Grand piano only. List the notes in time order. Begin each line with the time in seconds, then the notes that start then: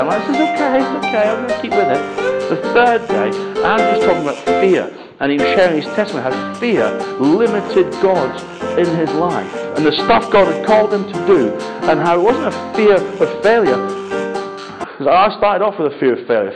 0.10 G3 G4 G5
0.56 A#3 A#4 C5
0.79 G3 G4 G5
1.25 A#3 A#4 C5
1.71 G3 G4 G5
2.17 G3 G4 G5
2.63 A#3 A#4 D5
3.09 G3 G4 G5
3.55 A3 A4 C5
3.78 C4 F4 A4
4.01 C4 F4 A4
4.47 C4 F4 A4
5.39 C4 F4 A4
5.85 A#3 A#4 D5
6.31 G3 G4 G5
6.76 A#3 A#4 D5
6.99 G3 G4 G5
7.46 F3 F4 F5
7.69 A3 A4 C5
8.15 F3 F4 F5
8.61 A3 A4 C5
9.07 G3 G4 G5
9.53 A#3 A#4 D5
9.98 G3 G4 G5
10.44 A#3 A#4 D5
10.67 G3 G4 G5
11.13 F3 F4 F5
11.36 A3 A4 C5
11.82 F3 F4 F5
12.28 A3 A4 C5
12.74 G3 G4 G5
13.20 A#3 A#4 D5
13.65 G3 G4 G5
14.11 A#3 A#4 D5
14.34 G3 G4 G5
14.80 F3 F4 F5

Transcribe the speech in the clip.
I'm like, this is okay, it's okay, I'm going to keep with it. The third day, Andrew's talking about fear, and he was sharing his testimony how fear limited God's in his life and the stuff God had called him to do, and how it wasn't a fear of failure. Because I started off with a fear of failure.